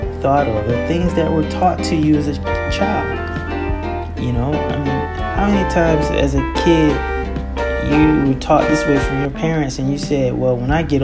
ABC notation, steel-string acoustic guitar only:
X:1
M:3/4
L:1/8
Q:"Swing" 1/4=175
K:Cm
V:1 name="Steel-string acoustic guitar"
G,,2 [G,CDG] z [G,=B,DG] z | C,2 [G,CEG] z [G,CEG] z | [K:Gm] G,,2 [B,DFG] z [B,DFG] z | G,,2 [B,DFG] z [B,DFG] z |
D,2 [CD^FA] z [CDFA] z | A,,2 [CD^FA] z [CDFA] z | G,,2 [B,DGA] z [B,DGA] z | G,,2 [B,DGA] z [B,DGA] z |
G,,2 [B,DFG] z [B,DFG] z |]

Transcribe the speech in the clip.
thought of or things that were taught to you as a child. You know, I mean, how many times as a kid you were taught this way from your parents and you said, well, when I get